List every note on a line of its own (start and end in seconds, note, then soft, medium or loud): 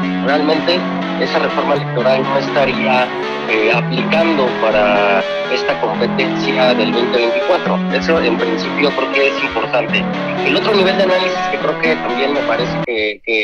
0.00 0.75 F#3 medium
0.00 0.26 C#4 medium
0.27 1.51 C#4 medium
0.52 1.00 E4 medium
0.76 1.75 F#3 medium
1.01 1.48 E4 medium
1.25 1.75 A#4 medium
1.50 1.75 E4 medium
1.75 2.98 D3 medium
2.00 2.72 A3 medium
2.24 3.47 C#4 medium
2.47 2.97 F#4 medium
2.73 3.72 A3 medium
2.98 3.47 F#4 medium
3.23 3.72 A4 medium
3.48 3.73 F#4 medium
3.73 5.23 E3 medium
3.97 5.20 G#3 medium
4.21 6.18 E4 medium
4.46 4.94 G#4 medium
4.71 5.94 B3 medium
4.95 5.43 G#4 medium
5.20 6.43 D5 medium
5.45 6.42 G#4 medium
5.68 6.92 E3 medium
5.94 7.17 G#3 medium
6.19 7.42 E4 medium
6.44 6.92 G#4 medium
6.68 7.66 B3 medium
6.93 7.40 G#4 medium
7.17 7.66 D5 medium
7.41 7.66 G#4 medium
7.66 8.89 F#3 medium
7.91 8.64 C#4 medium
8.16 9.39 E4 medium
8.39 8.88 A#4 medium
8.65 9.64 C#4 medium
8.90 9.37 A#4 medium
9.13 9.63 C#5 medium
9.38 9.63 A#4 medium
9.63 10.87 D3 medium
9.88 11.11 F#3 medium
10.13 11.64 D4 medium
10.38 10.85 F#4 medium
10.62 11.61 A3 medium
10.87 11.34 F#4 medium
11.10 11.60 C#5 medium
11.35 11.60 F#4 medium
11.61 12.58 E3 medium
11.85 12.08 B3 medium
12.09 12.85 B3 medium
12.35 12.81 D4 medium
12.59 12.85 E3 medium